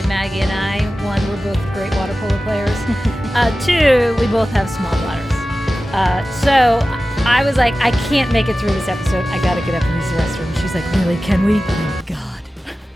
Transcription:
<<
  \new Staff \with { instrumentName = "Trumpet" } { \time 4/4 \key g \lydian \tempo 4 = 160 r1 | g'4. b'4. b'4 | a'2 g'4. r8 | a'2 cis''4. r8 |
b'4 a'4 b'4 cis''8. r16 | b'4. d''4. d''4 | cis''2 b'4. r8 | b'4. r8 cis''2 | }
  \new Staff \with { instrumentName = "Clean electric guitar" } { \time 4/4 \key g \lydian g8 d'8 g'8 d'8 a8 g'8 a8 d'8 | g,8 b8 g'8 d'8 b8 g'8 d'8 b8 | g,8 b8 g'8 d'8 b8 g'8 d'8 b8 | a,8 cis'8 a'8 e'8 cis'8 a'8 e'8 cis'8 |
a,8 cis'8 a'8 e'8 cis'8 a'8 e'8 cis'8 | b,8 d'4 fis'8 d'4 fis'8 d'8 | b,8 d'8 b'16 cis''16 fis'8 d'8 cis''8 fis'8 d'8 | e,8 b8 e'8 fis'8 b8 e'8 fis'8 b8 | }
  \new Staff \with { instrumentName = "Steel-string acoustic guitar" } { \time 4/4 \key g \lydian <g a d' g'>8. <g a d' g'>4 <a d' g'>8. <g a d' g'>8. <a d' g'>8. | <g, d g b d' g'>8. <g b d' g'>8 <g b d' g'>4~ <g b d' g'>16 <g b d' g'>8 <g b d' g'>8 <g b d' g'>8 | <g, d g b d' g'>8. <g b d' g'>8 <g b d' g'>4~ <g b d' g'>16 <g b d' g'>8 <g b d' g'>8 <g b d' g'>8 | <a, a cis' e' a'>8. <cis' e' a'>8 <cis' e' a'>4~ <cis' e' a'>16 <a cis' e' a'>8 <a cis' e' a'>8 <a cis' e' a'>8 |
<a, a cis' e' a'>8. <cis' e' a'>8 <cis' e' a'>4~ <cis' e' a'>16 <a cis' e' a'>8 <a cis' e' a'>8 <a cis' e' a'>8 | <b, fis b d' fis' cis''>8. <b d' fis' cis''>8 <b d' fis'>4~ <b d' fis'>16 <b d' fis' cis''>8 <b d' fis' cis''>8 <b d' fis' cis''>8 | <b, fis b d' fis' cis''>8. <b d' fis' cis''>8 <b d' fis' cis''>4~ <b d' fis' cis''>16 <b d' fis' cis''>8 <b d' fis' cis''>8 <b d' fis' cis''>8 | <e, e g b e' fis'>8. <g b e' fis'>8 <g b e' fis'>4~ <g b e' fis'>16 <g b e' fis'>8 <g b e' fis'>8 <g b e' fis'>8 | }
  \new Staff \with { instrumentName = "Fingered electric bass" } { \clef bass \time 4/4 \key g \lydian g,,8 r16 g,,8 r16 g,,8 g,,8 g,,8 g,,8 fis,,8 | g,,8 r16 g,,8 r16 g,,8 g,,8 g,,8 g,,8 fis,,8 | g,,8 r16 g,,8 r16 g,,8 g,,8 g,,8 g,,8 g,,8 | a,,8 r16 a,,8 r16 a,,8 a,,8 a,,8 a,,8 g,,8 |
a,,8 r16 a,,8 r16 a,,8 a,,8 a,,8 a,,8 a,,8 | b,,8 r16 b,,8 r16 b,,8 b,,8 b,,8 b,,8 a,,8 | b,,8 r16 b,,8 r16 b,,8 b,,8 b,,8 b,,8 d,8 | e,8 r16 e,8 r16 e,8 e,8 e,8 e,8 d,8 | }
  \new DrumStaff \with { instrumentName = "Drums" } \drummode { \time 4/4 <hh bd>8 hho8 <hh bd sn>8 hho8 <hh bd>8 hho8 <hh bd sn>8 hho8 | <hh bd>8 hho8 <hh bd sn>8 hho8 <hh bd>8 hho8 <hh bd sn>8 hho8 | <hh bd>8 hho8 <hh bd sn>8 hho8 <hh bd>8 hho8 <hh bd sn>8 hho8 | <hh bd>8 hho8 <hh bd sn>8 hho8 <hh bd>8 hho8 <bd sn>8 hho8 |
<hh bd>8 hho8 <hh bd sn>8 hho8 <hh bd>8 hho8 <hh bd sn>8 hho8 | <hh bd>8 hho8 <bd sn>8 hho8 <hh bd>8 hho8 <hh bd sn>8 hho8 | <hh bd>8 hho8 <hh bd sn>8 hho8 <hh bd>8 hho8 <hh bd sn>8 hho8 | <hh bd>8 hho8 <hh bd sn>8 hho8 <hh bd>8 hho8 <hh bd sn>8 hho8 | }
>>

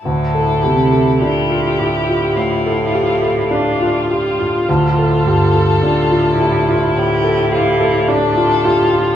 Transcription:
<<
  \new Staff \with { instrumentName = "Violin" } { \time 4/4 \key d \minor \tempo 4 = 52 a'4 g'4 f'4 f'4 | a'2 g'8 f'8 a'4 | }
  \new Staff \with { instrumentName = "Grand piano" } { \time 4/4 \key d \minor d,16 a'16 g'16 a'16 d'16 f'16 g'16 f'16 a,16 a'16 g'16 a'16 d'16 f'16 g'16 f'16 | d,16 a'16 g'16 a'16 d'16 f'16 g'16 f'16 a,16 a'16 g'16 a'16 d'16 f'16 g'16 f'16 | }
  \new Staff \with { instrumentName = "Viola" } { \time 4/4 \key d \minor e'2. d'8 f'8~ | f'4 f'8 e'4. d'8 f'8 | }
  \new Staff \with { instrumentName = "Cello" } { \clef bass \time 4/4 \key d \minor a,8 c8 bes,8 a,2~ a,8 | a,8 g,8 a,4 a,2 | }
>>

